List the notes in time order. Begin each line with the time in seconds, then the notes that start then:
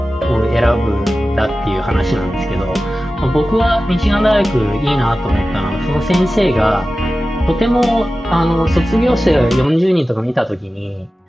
Already playing: C#2 C#3 F3 G#3 F4 G#4 A#4 D#5 F5 C6
0.21 C#2 C#3 F3 G#3 F4 C#5, floor tom
0.63 C#2 C#4 A#4 F5, kick
1.06 C#2 C#4 G#4, snare
1.48 F1 G#3 C4 G#4 D#5
1.53 F3
1.90 F#1 F#2 C#3 F3 C#4 A#4 A#5 C#6, kick, floor tom
1.95 A#3 C#4
2.33 F#1 D#4
2.55 floor tom
2.75 F#1 F4 A#4, snare
3.18 F#1 F4, floor tom
3.59 F#1 C#3 F3 A#3 F4, kick, floor tom
3.64 C#4
4.02 F#1 C#4 C#5, kick
4.44 F#1 C#4, snare
4.86 F1 A#3 C#4 G#4
4.91 F3
5.28 D#1 D#3 A#3 C#4 D#5, kick, floor tom
5.33 C#4 F#4
5.72 D#1 D#4
5.93 floor tom
6.14 D#1 F4, snare
6.56 D#1 D#4 A#4, floor tom
6.97 D#1 D#3 A#3 C#4 D#4, floor tom
7.02 F#4
7.40 D#1 C#4, kick
7.83 D#1 C#4, snare
8.24 G#1 C#4 F#4 G#4
8.28 A#3
8.65 A#1 A#2 F3 A#3 C#4 C#5 F5, kick, floor tom
8.71 C#4 F4
9.09 A#1 D#4
9.30 floor tom
9.51 A#1 F4, snare